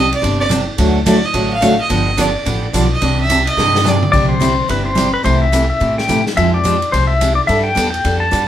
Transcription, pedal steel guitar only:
4.12 D5
4.29 C5
4.71 B4
4.85 C5
5.14 B4
5.25 C5
5.42 E5
5.70 E5
5.98 G5
6.37 E5
6.54 D5
6.92 C5
7.07 E5
7.35 D5
7.47 E5
7.63 G5
7.90 G5
8.20 A5

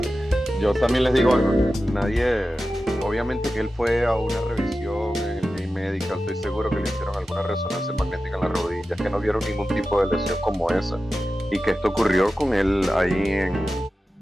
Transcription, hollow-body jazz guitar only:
0.06 G#4
0.32 C5
0.49 A#4
0.75 A4
0.91 G4
1.18 F4
1.33 E4
2.87 F3 A3 D#4 G4
4.58 G#3 C4 D4
5.43 F3 A3 D#4 G4
6.71 F3 A3 D#4 G4
8.42 F3 A3 D#4 G4
8.99 A#3 D4 G#4 C5
9.70 A#3 D4 G#4 C5
10.12 A#3 D4 G#4 C5
10.70 A#3 D4 G#4 C5
13.11 F3 A3 D#4 G4
13.53 F3 A3 D#4 G4

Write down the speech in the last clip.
Yo también les digo algo, nadie, obviamente que él fue a una revisión en el J Medical, estoy seguro que le hicieron alguna resonancia magnética en las rodillas, que no vieron ningún tipo de lesión como esa, y que esto ocurrió con él ahí en,